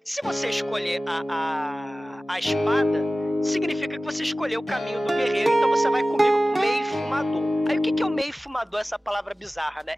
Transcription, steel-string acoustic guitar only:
0.22 2.45 C#3 soft
0.22 2.46 G#3 medium
0.22 2.47 C#4 medium
0.22 2.48 F4 medium
0.26 2.49 G#4 medium
2.44 4.68 G#2 medium
2.44 4.67 D#3 medium
2.44 4.67 G#3 medium
2.44 4.69 C4 medium
2.44 4.70 D#4 medium
2.49 4.70 G#4 medium
4.67 6.91 C#3 medium
4.67 6.91 G#3 medium
4.67 6.92 C#4 medium
4.67 6.92 F4 medium
4.71 6.93 G#4 medium
6.90 8.21 G#2 medium
6.90 8.21 D#3 medium
6.90 8.21 G#3 medium
6.90 8.21 C4 medium
6.90 8.21 D#4 medium
6.90 8.21 G#4 medium

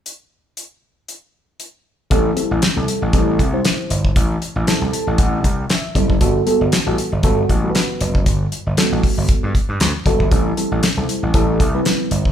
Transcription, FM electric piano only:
2.10 2.30 G3 loud
2.10 2.31 C4 medium
2.10 2.31 E4 medium
2.10 2.31 A4 loud
2.36 2.65 G3 medium
2.36 2.65 C4 medium
2.36 2.65 E4 medium
2.36 2.65 A4 medium
2.76 3.04 G3 medium
2.76 3.05 C4 medium
2.76 3.05 E4 medium
2.76 3.05 A4 medium
3.13 3.42 G3 medium
3.13 3.42 C4 medium
3.13 3.42 E4 medium
3.13 3.42 A4 loud
3.53 4.29 G3 medium
3.53 4.29 C4 medium
3.53 4.29 E4 medium
3.53 4.29 C5 medium
4.67 5.43 G3 medium
4.67 5.43 C4 medium
4.67 5.43 E4 medium
4.67 5.44 A4 medium
4.93 5.17 A5 medium
5.18 5.66 F#5 medium
5.70 6.18 E5 medium
5.95 6.15 G3 loud
5.95 6.15 C4 medium
5.95 6.15 E4 medium
5.95 6.15 A4 medium
6.20 6.41 G3 medium
6.20 6.41 B3 medium
6.20 6.41 F#4 medium
6.20 6.41 A4 loud
6.46 6.75 G3 medium
6.46 6.75 B3 medium
6.46 6.75 F#4 medium
6.46 6.76 A4 loud
6.86 7.15 G3 medium
6.86 7.15 B3 medium
6.86 7.15 F#4 medium
6.86 7.15 A4 medium
7.23 7.52 G3 loud
7.23 7.52 B3 medium
7.23 7.53 F#4 medium
7.23 7.53 A4 loud
7.63 8.39 G3 medium
7.63 8.39 B3 medium
7.63 8.40 F#4 medium
7.63 7.69 A4 medium
7.70 8.43 B4 medium
8.77 9.53 G3 medium
8.77 9.54 B3 medium
8.77 9.54 F#4 medium
8.77 9.54 A4 loud
10.06 10.25 G3 medium
10.06 10.26 B3 medium
10.06 10.26 F#4 medium
10.06 10.26 A4 loud
10.31 10.51 G3 loud
10.31 10.51 C4 medium
10.31 10.51 E4 medium
10.31 10.51 A4 medium
10.57 10.86 G3 medium
10.57 10.86 C4 medium
10.57 10.86 E4 medium
10.57 10.86 A4 medium
10.97 11.25 G3 medium
10.97 11.25 C4 medium
10.97 11.25 E4 medium
10.97 11.25 A4 medium
11.34 11.63 G3 medium
11.34 11.63 C4 medium
11.34 11.63 E4 medium
11.34 11.63 A4 loud
11.74 12.31 G3 medium
11.74 12.31 C4 medium
11.74 12.31 E4 medium
11.74 12.31 B4 medium

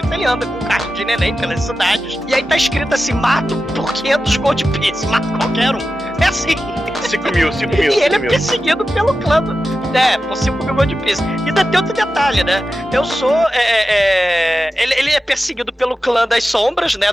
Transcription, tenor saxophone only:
0.04 0.43 D4 loud
0.42 0.81 F4 loud
0.80 1.18 D4 loud
1.19 1.92 A#3 medium
2.72 3.12 D4 medium
3.10 3.50 E4 loud
3.48 3.86 C4 medium
3.87 4.65 C4 loud
4.63 5.04 D4 loud
5.02 5.78 E4 loud
5.79 6.19 E4 loud
6.18 6.58 D4 loud
6.57 6.97 F4 loud
6.95 7.36 D4 loud
7.34 8.11 A#3 medium
8.88 9.28 D4 medium
9.26 9.66 E4 loud
9.65 10.02 C4 medium
10.02 10.81 C4 loud
10.79 11.19 D4 loud
11.18 11.94 E4 loud
11.95 12.35 E4 loud
12.34 12.74 D4 loud
12.72 13.12 F4 loud
13.11 13.44 D4 loud

